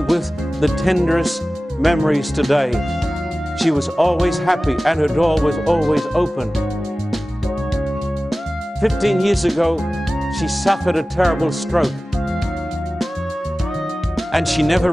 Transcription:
Already playing: grand piano G#3 C#4 F4 C5 C#5, analog synth lead D#5
0.09 snare
0.23 fingered electric bass D#2, closed hi-hat
0.38 fingered electric bass D#2, grand piano G#3 C#4 F4 C5, closed hi-hat
0.52 fingered electric bass D2, snare, closed hi-hat
0.67 fingered electric bass C#2, grand piano G#3 C#4 D#4 C5, analog synth lead C#5, kick, closed hi-hat
0.75 grand piano F4
0.82 closed hi-hat
0.96 fingered electric bass C#2, analog synth lead C5, closed hi-hat
1.11 closed hi-hat
1.26 snare
1.40 fingered electric bass F2, closed hi-hat
1.55 closed hi-hat
1.70 fingered electric bass C#2, closed hi-hat
1.76 analog synth lead A#4
1.84 grand piano G#3 C#4 F4 C5, kick, closed hi-hat
1.99 fingered electric bass C#3, closed hi-hat
2.14 closed hi-hat
2.28 fingered electric bass C#2, closed hi-hat
2.43 fingered electric bass C#3, snare
2.58 closed hi-hat
2.72 fingered electric bass C#2, grand piano G#3 C#4 F4 C5, analog synth lead F5, kick, closed hi-hat
2.87 fingered electric bass E2, snare, closed hi-hat
3.02 fingered electric bass D#2, grand piano F#3 D#4 F4 C#5, kick, closed hi-hat
3.16 closed hi-hat
3.31 fingered electric bass D#2, closed hi-hat
3.46 closed hi-hat
3.61 analog synth lead C#5, snare
3.75 fingered electric bass F2, closed hi-hat
3.90 closed hi-hat
4.04 fingered electric bass D#2, closed hi-hat
4.19 grand piano F#3 D#4 F4 C#5, analog synth lead C#5, muted fingered electric bass stroke, kick, closed hi-hat
4.34 fingered electric bass D#3, closed hi-hat
4.49 analog synth lead D#5, closed hi-hat
4.64 fingered electric bass D#2, kick, closed hi-hat
4.78 snare
4.93 fingered electric bass F2, closed hi-hat
5.08 fingered electric bass A#1, grand piano F#3 D#4 F4 C#5, closed hi-hat
5.22 fingered electric bass A1, closed hi-hat
5.37 fingered electric bass G#1, grand piano G#3 C#4 D#4 F#4, analog synth lead C#5, kick, closed hi-hat
5.51 closed hi-hat
5.66 fingered electric bass G#1, analog synth lead C5, closed hi-hat
5.82 snare, closed hi-hat
5.97 snare
6.11 fingered electric bass A#1, closed hi-hat
6.26 closed hi-hat
6.40 fingered electric bass G#1, closed hi-hat
6.55 fingered electric bass G#2, grand piano G#3 D#4 F#4 C#5, kick, closed hi-hat
6.69 fingered electric bass G#1, closed hi-hat
6.85 closed hi-hat
6.99 fingered electric bass G#2, closed hi-hat
7.13 fingered electric bass G#1, snare
7.28 fingered electric bass A#1, closed hi-hat
7.42 grand piano G#3 D#4 F#4 C#5, analog synth lead C#5, kick, closed hi-hat
7.57 fingered electric bass C2, closed hi-hat
7.72 fingered electric bass C#2, grand piano G#3 C#4 F4 C#5, kick, closed hi-hat
7.86 closed hi-hat
8.01 fingered electric bass C#2, closed hi-hat
8.16 closed hi-hat
8.31 analog synth lead F5, snare
8.46 fingered electric bass D#2, closed hi-hat
8.61 closed hi-hat
8.75 fingered electric bass C#2, closed hi-hat
8.89 grand piano G#3 C#4 F4 C5, analog synth lead F5, kick, closed hi-hat
9.05 fingered electric bass C#3, closed hi-hat
9.20 closed hi-hat
9.34 fingered electric bass C#2, kick, closed hi-hat
9.49 snare
9.64 fingered electric bass D#2, closed hi-hat
9.78 fingered electric bass D#2, grand piano G#3 C#4 F4 C5, analog synth lead G#5, closed hi-hat
9.93 fingered electric bass D2, closed hi-hat
10.06 fingered electric bass C#2, grand piano G#3 C#4 F4 C#5, analog synth lead A#5, kick, closed hi-hat
10.21 closed hi-hat
10.36 fingered electric bass C#2, analog synth lead G#5, closed hi-hat
10.51 closed hi-hat
10.66 snare
10.80 fingered electric bass F2, closed hi-hat
10.96 closed hi-hat
11.10 fingered electric bass C#2, closed hi-hat
11.24 grand piano G#3 C#4 F4 C5, kick, closed hi-hat
11.40 fingered electric bass C#3, closed hi-hat
11.54 closed hi-hat
11.69 fingered electric bass C#2, closed hi-hat
11.83 fingered electric bass C#3, snare
11.98 closed hi-hat
12.12 fingered electric bass C#2, grand piano G#3 C#4 F4 C5, analog synth lead F5, kick, closed hi-hat
12.27 fingered electric bass E2, closed hi-hat
12.42 fingered electric bass D#2, grand piano F#3 D#4 F4 C#5, kick, closed hi-hat
12.56 closed hi-hat
12.71 fingered electric bass D#2, closed hi-hat
12.86 closed hi-hat
13.01 analog synth lead C#5, snare
13.15 fingered electric bass F2, closed hi-hat
13.30 closed hi-hat
13.44 fingered electric bass D#2, closed hi-hat
13.59 grand piano F#3 D#4 F4 C#5, analog synth lead D#5, kick, closed hi-hat
13.74 fingered electric bass D#3, closed hi-hat
13.89 closed hi-hat
14.03 fingered electric bass D#2, kick, closed hi-hat
14.17 analog synth lead F5, snare
14.33 fingered electric bass F2, closed hi-hat
14.46 fingered electric bass A#1, grand piano F#3 D#4 F4 C#5, closed hi-hat
14.62 fingered electric bass A1, snare, closed hi-hat
14.70 analog synth lead B4
14.76 fingered electric bass G#1, grand piano F#3 C4 F4 A#4, analog synth lead C5, kick, closed hi-hat

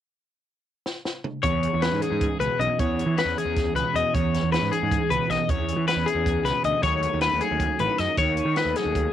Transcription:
0.86 snare
1.05 snare
1.24 mid tom
1.43 picked electric bass E2, clean electric guitar E2 G#4 C#5, kick, closed hi-hat
1.63 clean electric guitar G#4, closed hi-hat
1.74 picked electric bass E2
1.82 clean electric guitar C#4 B4, snare, closed hi-hat
1.93 picked electric bass G#2
2.02 clean electric guitar E3 G#4, closed hi-hat
2.12 picked electric bass G#2
2.21 clean electric guitar G#4, kick, closed hi-hat
2.40 picked electric bass C#2, clean electric guitar B2 G#4 B4, closed hi-hat
2.59 picked electric bass B1, clean electric guitar G#4 D#5, closed hi-hat
2.79 picked electric bass E2, clean electric guitar E2 G#4 C#5, kick, closed hi-hat
2.99 clean electric guitar G#4, closed hi-hat
3.06 picked electric bass E3
3.18 clean electric guitar C#4 B4, snare, closed hi-hat
3.25 picked electric bass E2
3.38 clean electric guitar E3 G#4, closed hi-hat
3.45 picked electric bass E2
3.56 clean electric guitar G#4, kick, snare, closed hi-hat
3.74 picked electric bass C#2, clean electric guitar B4, closed hi-hat
3.78 clean electric guitar B2 G#4
3.94 picked electric bass E2, clean electric guitar G#4 D#5, closed hi-hat
4.14 picked electric bass E2, clean electric guitar E2 G#4 C#5, kick, closed hi-hat
4.34 clean electric guitar G#4, snare, closed hi-hat
4.43 picked electric bass E2
4.52 clean electric guitar C#4 B4, snare, closed hi-hat
4.62 picked electric bass G#2
4.72 clean electric guitar E3 G#4, closed hi-hat
4.83 picked electric bass G#2
4.92 clean electric guitar G#4, kick, closed hi-hat
5.10 picked electric bass C#2, clean electric guitar B2 G#4 B4, closed hi-hat
5.29 picked electric bass B1, clean electric guitar G#4 D#5, snare, closed hi-hat
5.49 picked electric bass E2, clean electric guitar E2 G#4 C#5, kick, closed hi-hat
5.68 clean electric guitar G#4, closed hi-hat
5.77 picked electric bass E3
5.88 clean electric guitar C#4 B4, snare, closed hi-hat
5.96 picked electric bass E2
6.06 clean electric guitar E3 G#4, closed hi-hat
6.15 picked electric bass E2
6.26 clean electric guitar G#4, kick, closed hi-hat
6.44 picked electric bass C#2, clean electric guitar B2 G#4 B4, snare, closed hi-hat
6.64 picked electric bass D2, clean electric guitar G#4 D#5, closed hi-hat
6.83 picked electric bass D#2, clean electric guitar D#3 F#3 A3 C#4 G#4 C#5, kick, closed hi-hat
7.02 clean electric guitar B3, closed hi-hat
7.13 picked electric bass D#2, clean electric guitar C#4
7.21 clean electric guitar A3 B4, snare, closed hi-hat
7.33 picked electric bass D#2
7.40 clean electric guitar F#3 C#4 G#4, closed hi-hat
7.51 picked electric bass D#2
7.60 clean electric guitar G#4, kick, closed hi-hat
7.79 picked electric bass A1, clean electric guitar D#3 B3 B4, closed hi-hat
7.89 clean electric guitar C#4
7.98 picked electric bass F#2, clean electric guitar G#4 D#5, snare, closed hi-hat
8.17 picked electric bass D#2, clean electric guitar D#3 G#4 C#5, kick, closed hi-hat
8.37 clean electric guitar C#4, closed hi-hat
8.45 picked electric bass D#3
8.56 clean electric guitar B4, snare, closed hi-hat
8.60 clean electric guitar A3
8.65 picked electric bass D#2
8.76 clean electric guitar F#3 C#4 G#4, snare, closed hi-hat
8.85 picked electric bass D#2
8.95 clean electric guitar G#4, kick, closed hi-hat

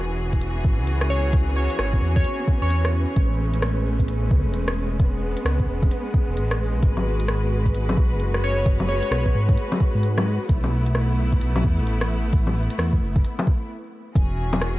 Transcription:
Already playing: detuned saw bass E1, string section E3 C#4 F#4 G#4, synth texture B3 B4
0.33 kick, closed hi-hat
0.41 detuned saw bass E1, closed hi-hat
0.65 detuned saw bass G#1, kick
0.79 detuned saw bass C#2
0.87 closed hi-hat
1.01 cross-stick
1.10 digital synth lead C#5
1.33 kick, closed hi-hat
1.56 digital synth lead C#5
1.70 closed hi-hat
1.79 detuned saw bass G#1, cross-stick, closed hi-hat
1.93 kick
2.01 detuned saw bass E2
2.16 digital synth lead C#5, kick, closed hi-hat
2.24 closed hi-hat
2.48 kick
2.62 detuned saw bass E2, digital synth lead C#5
2.70 closed hi-hat
2.85 cross-stick, closed hi-hat
3.16 detuned saw bass A1, string section G#3 A3, kick, closed hi-hat
3.54 closed hi-hat
3.62 cross-stick, closed hi-hat
3.99 kick, closed hi-hat
4.08 detuned saw bass A1, closed hi-hat
4.31 detuned saw bass C#2, kick
4.45 detuned saw bass E1
4.54 closed hi-hat
4.68 cross-stick
5.00 string section B3, kick, closed hi-hat
5.37 closed hi-hat
5.45 detuned saw bass C#2, cross-stick, closed hi-hat
5.60 kick
5.68 detuned saw bass E1
5.83 kick, closed hi-hat
5.91 closed hi-hat
6.14 kick
6.29 detuned saw bass E1
6.37 detuned saw bass A1, closed hi-hat
6.51 cross-stick, closed hi-hat
6.74 detuned saw bass B1
6.83 detuned saw bass G#1, string section F#4 B4, kick, closed hi-hat
6.97 low bongo
7.20 closed hi-hat
7.28 cross-stick, closed hi-hat
7.66 kick, closed hi-hat
7.74 detuned saw bass G#1, closed hi-hat
7.89 low bongo
7.97 detuned saw bass B1, kick
8.12 detuned saw bass F#1
8.20 closed hi-hat
8.34 cross-stick
8.44 digital synth lead C#5
8.66 kick, closed hi-hat
8.80 low bongo
8.88 digital synth lead C#5
9.03 closed hi-hat
9.11 detuned saw bass B1, cross-stick, closed hi-hat
9.26 kick
9.35 detuned saw bass G#2
9.49 kick, closed hi-hat
9.57 closed hi-hat
9.72 low bongo
9.80 kick
9.95 detuned saw bass G#2
10.03 closed hi-hat
10.18 cross-stick, closed hi-hat, low bongo
10.49 detuned saw bass B1, string section A3 B3 E4, kick, closed hi-hat
10.64 low bongo
10.86 closed hi-hat
10.95 cross-stick, closed hi-hat
11.33 kick, closed hi-hat
11.41 detuned saw bass B1, closed hi-hat
11.56 low bongo
11.64 detuned saw bass E2, kick
11.79 detuned saw bass A1
11.87 closed hi-hat
12.01 cross-stick
12.33 kick, closed hi-hat
12.47 low bongo
12.70 closed hi-hat
12.79 detuned saw bass E2, cross-stick, closed hi-hat
12.93 kick
13.02 detuned saw bass F#1
13.16 kick, closed hi-hat
13.24 closed hi-hat
13.39 low bongo
13.47 kick
14.15 detuned saw bass E1, string section E3 C#4 F#4 G#4, kick, closed hi-hat
14.53 closed hi-hat, low bongo
14.62 cross-stick, closed hi-hat

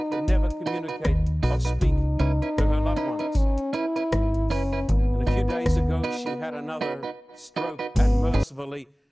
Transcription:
Already playing: french horn D#4
0.12 clean electric guitar D#4 F#4 B4, closed hi-hat
0.28 kick, closed hi-hat
0.50 closed hi-hat
0.66 clean electric guitar D#4 F#4 B4, closed hi-hat
0.88 clean electric guitar D#4 F#4 B4, closed hi-hat
1.05 fingered electric bass D#2, kick, cross-stick, closed hi-hat
1.26 closed hi-hat
1.43 fingered electric bass B1, clean electric guitar D#4 F#4 B4, open hi-hat
1.65 clean electric guitar D#4 F#4 B4
1.81 fingered electric bass C#2, french horn D#4, kick, closed hi-hat
2.19 fingered electric bass C#2, clean electric guitar C#4 E4 B4, closed hi-hat
2.42 clean electric guitar C#4 E4 B4, closed hi-hat
2.58 fingered electric bass G#1, kick, cross-stick, closed hi-hat
2.96 clean electric guitar C#4 E4 B4, closed hi-hat
3.19 clean electric guitar C#4 E4 B4, closed hi-hat
3.35 french horn C#4, kick, closed hi-hat
3.58 closed hi-hat
3.73 clean electric guitar C#4 E4 B4, french horn E4, closed hi-hat
3.96 clean electric guitar C#4 E4 B4, closed hi-hat
4.12 fingered electric bass G#1, kick, cross-stick, closed hi-hat
4.34 closed hi-hat
4.50 fingered electric bass F#1, clean electric guitar C#4 E4 B4, french horn C#4, open hi-hat
4.73 clean electric guitar C#4 E4 B4
4.89 fingered electric bass G#1, french horn B3, kick, closed hi-hat
5.27 fingered electric bass G#1, clean electric guitar D#4 F#4 B4, closed hi-hat
5.49 clean electric guitar D#4 F#4 B4, closed hi-hat
5.66 fingered electric bass D#2, kick, cross-stick, closed hi-hat
6.04 clean electric guitar D#4 F#4 B4, closed hi-hat
6.26 clean electric guitar D#4 F#4 B4, closed hi-hat
6.81 clean electric guitar D#4 F#4 B4
7.03 clean electric guitar D#4 F#4 B4
7.56 clean electric guitar D#4 F#4 B4
7.79 clean electric guitar D#4 F#4 B4
7.96 fingered electric bass G#1, french horn B3, kick, closed hi-hat, crash
8.34 fingered electric bass G#1, french horn C#4, clean electric guitar D#4 G#4 B4, closed hi-hat

